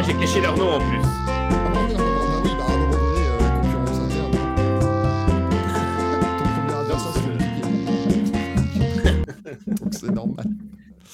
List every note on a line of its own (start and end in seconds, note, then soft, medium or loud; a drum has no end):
0.00 0.73 F2 medium
0.00 0.32 A3 medium
0.00 0.12 A4 medium
0.08 0.31 C3 medium
0.08 0.32 F3 medium
0.08 0.32 A3 medium
0.08 0.32 C4 medium
0.08 0.31 F4 medium
0.08 0.55 A4 medium
0.08 0.57 C5 loud
0.08 high bongo medium
0.08 high conga soft
0.08 long guiro medium
0.08 maracas medium
0.32 0.80 F3 medium
0.32 0.79 A3 medium
0.32 0.79 C4 medium
0.32 0.78 F4 medium
0.32 0.79 F4 medium
0.32 high conga soft
0.56 1.03 A4 medium
0.56 1.06 C5 medium
0.56 high bongo medium
0.56 high conga medium
0.56 short guiro medium
0.56 maracas medium
0.79 1.46 C2 loud
0.79 1.02 F3 medium
0.79 1.02 A3 medium
0.79 1.03 C4 medium
0.79 1.02 F4 medium
0.79 1.25 A4 medium
0.79 high conga soft
0.79 short guiro medium
0.79 maracas soft
1.03 1.50 F4 medium
1.03 1.51 A4 loud
1.03 muted steel-string acoustic guitar stroke medium
1.03 high bongo medium
1.03 high conga soft
1.03 low conga medium
1.03 long guiro medium
1.03 maracas medium
1.27 1.73 C4 medium
1.27 high conga soft
1.27 maracas medium
1.50 2.62 F#1 medium
1.50 1.97 F3 soft
1.50 1.97 A3 soft
1.50 1.97 C4 soft
1.50 1.73 F4 medium
1.50 1.98 F4 medium
1.50 1.74 A4 loud
1.50 high bongo medium
1.50 low bongo medium
1.50 high conga medium
1.50 short guiro medium
1.50 maracas medium
1.74 1.97 A#3 medium
1.74 1.81 A4 medium
1.74 1.86 C5 loud
1.74 high conga medium
1.74 short guiro medium
1.74 maracas soft
1.97 2.20 C#3 medium
1.97 2.20 F#3 medium
1.97 2.44 A#3 medium
1.97 2.21 A#3 medium
1.97 2.21 C#4 medium
1.97 2.20 F#4 medium
1.97 2.45 A#4 loud
1.97 2.48 C#5 loud
1.97 high bongo medium
1.97 high conga soft
1.97 long guiro medium
1.97 maracas medium
2.21 2.68 F#3 medium
2.21 2.68 A#3 medium
2.21 2.68 C#4 medium
2.21 2.67 F#4 medium
2.21 high conga soft
2.21 maracas medium
2.44 2.91 F#4 medium
2.44 2.68 F#4 medium
2.44 2.93 C5 loud
2.44 high bongo medium
2.44 high conga loud
2.44 short guiro medium
2.44 maracas medium
2.68 3.12 C#2 loud
2.68 2.91 F#3 medium
2.68 2.92 A#3 medium
2.68 2.91 C#4 medium
2.68 2.91 F#4 medium
2.68 3.14 A#4 medium
2.68 high bongo soft
2.68 high conga loud
2.68 short guiro medium
2.68 maracas soft
2.91 3.35 A#4 medium
2.91 3.37 C#5 loud
2.91 muted steel-string acoustic guitar stroke medium
2.91 high bongo medium
2.91 high conga soft
2.91 long guiro medium
2.91 maracas medium
3.15 3.37 C#2 medium
3.15 3.61 F#4 medium
3.15 high bongo soft
3.15 high conga soft
3.15 maracas medium
3.38 4.50 C2 medium
3.38 3.85 F#3 soft
3.38 3.61 A#3 medium
3.38 3.86 A#3 soft
3.38 3.86 C#4 soft
3.38 3.62 C#4 medium
3.38 3.86 F#4 medium
3.38 high bongo medium
3.38 low bongo medium
3.38 high conga soft
3.38 short guiro medium
3.38 maracas medium
3.62 4.06 C4 medium
3.62 4.07 E4 medium
3.62 high bongo soft
3.62 high conga medium
3.62 short guiro medium
3.62 maracas soft
3.86 4.08 C3 medium
3.86 4.09 E3 medium
3.86 4.09 G3 medium
3.86 4.09 C4 medium
3.86 4.08 E4 medium
3.86 high bongo medium
3.86 long guiro medium
3.86 maracas medium
4.09 4.57 E3 medium
4.09 4.57 G3 medium
4.09 4.56 C4 medium
4.09 4.55 E4 medium
4.09 4.55 G4 medium
4.09 high conga soft
4.09 maracas medium
4.33 4.77 E4 medium
4.33 4.78 G4 medium
4.33 high bongo medium
4.33 high conga loud
4.33 short guiro medium
4.33 maracas medium
4.56 5.23 G2 loud
4.56 4.79 E3 medium
4.56 4.80 G3 medium
4.56 4.80 C4 medium
4.56 4.79 E4 medium
4.56 5.03 C5 medium
4.56 high conga soft
4.56 short guiro medium
4.56 maracas soft
4.80 5.25 E4 medium
4.80 5.26 G4 medium
4.80 muted steel-string acoustic guitar stroke medium
4.80 high bongo medium
4.80 high conga soft
4.80 low conga medium
4.80 long guiro medium
4.80 maracas medium
5.04 5.49 E4 medium
5.04 high conga soft
5.04 low conga medium
5.27 6.39 F2 medium
5.27 5.73 E3 soft
5.27 5.74 G3 soft
5.27 5.51 C4 medium
5.27 5.74 C4 soft
5.27 5.75 E4 medium
5.27 5.56 E4 medium
5.27 high bongo medium
5.27 low bongo medium
5.27 high conga medium
5.27 short guiro medium
5.27 maracas medium
5.51 5.73 A3 medium
5.51 7.39 F4 medium
5.51 7.41 A4 loud
5.51 high conga medium
5.51 short guiro medium
5.51 maracas soft
5.74 5.97 C3 medium
5.74 5.97 F3 medium
5.74 6.20 A3 medium
5.74 5.98 A3 medium
5.74 5.97 C4 medium
5.74 5.96 F4 medium
5.74 high bongo medium
5.74 high conga soft
5.74 long guiro medium
5.74 maracas medium
5.98 6.45 F3 medium
5.98 6.45 A3 medium
5.98 6.44 C4 medium
5.98 6.44 F4 medium
5.98 high conga soft
5.98 maracas medium
6.21 6.44 F4 medium
6.21 high bongo medium
6.21 high conga loud
6.21 short guiro medium
6.21 maracas medium
6.45 6.89 A2 medium
6.45 6.68 F3 medium
6.45 6.68 A3 medium
6.45 6.68 C4 medium
6.45 6.68 F4 medium
6.45 6.91 A4 medium
6.45 high bongo soft
6.45 high conga loud
6.45 short guiro medium
6.45 maracas soft
6.69 muted steel-string acoustic guitar stroke medium
6.69 high bongo medium
6.69 high conga soft
6.69 long guiro medium
6.69 maracas medium
6.92 7.14 A2 medium
6.92 7.38 F4 medium
6.92 high bongo soft
6.92 high conga soft
7.15 8.27 A#2 medium
7.15 7.61 F3 soft
7.15 7.62 A3 soft
7.15 7.62 C4 soft
7.15 7.63 F4 soft
7.15 high bongo medium
7.15 low bongo medium
7.15 high conga soft
7.15 short guiro medium
7.15 maracas medium
7.39 7.62 A#3 medium
7.39 high bongo soft
7.39 high conga medium
7.39 short guiro medium
7.39 maracas soft
7.62 7.85 F3 medium
7.62 7.85 A#3 medium
7.62 7.86 C#4 medium
7.62 7.85 F4 medium
7.62 high bongo medium
7.62 high conga soft
7.62 long guiro medium
7.62 maracas medium
7.86 8.32 A#3 medium
7.86 8.33 A#3 medium
7.86 8.33 C#4 medium
7.86 8.32 F4 medium
7.86 high bongo soft
7.86 high conga soft
8.10 high bongo medium
8.10 high conga loud
8.10 short guiro medium
8.10 maracas medium
8.33 9.00 F2 medium
8.33 8.56 A#3 medium
8.33 8.79 C#4 medium
8.33 8.56 C#4 medium
8.33 8.56 F4 medium
8.33 high bongo soft
8.33 high conga soft
8.33 short guiro medium
8.33 maracas soft
8.57 muted steel-string acoustic guitar stroke medium
8.57 high bongo medium
8.57 high conga soft
8.57 low conga medium
8.57 long guiro medium
8.57 maracas medium
8.81 9.24 A#3 medium
8.81 high bongo soft
8.81 high conga soft
8.81 low conga medium
9.03 9.24 D#2 medium
9.03 9.24 F3 soft
9.03 9.24 A#3 soft
9.03 9.24 C#4 soft
9.03 9.24 F4 medium
9.03 high bongo soft
9.03 low bongo medium
9.03 high conga medium
9.03 short guiro medium
9.03 maracas medium